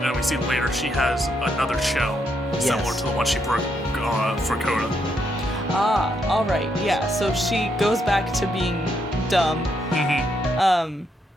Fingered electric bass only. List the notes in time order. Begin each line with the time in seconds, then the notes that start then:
Already playing: B2
0.14 C#2
0.68 B1
0.94 C#2
1.73 C#2
1.99 C#3
2.26 C#2
2.52 G#1
2.79 A#1
3.05 C#2
3.85 C#2
4.12 C#3
4.38 D#2
4.90 F#1
5.17 G#1
5.96 G#1
6.23 G#2
6.48 G#1
7.01 G#1
7.28 A#1
8.08 A#1
8.34 A#2
8.60 A#1
9.12 B1
10.18 B1
10.44 B2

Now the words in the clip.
And we see later she has another shell Yes. similar to the one she broke uh, for Coda. Ah, all right. Yeah, so she goes back to being dumb. Mhm. Um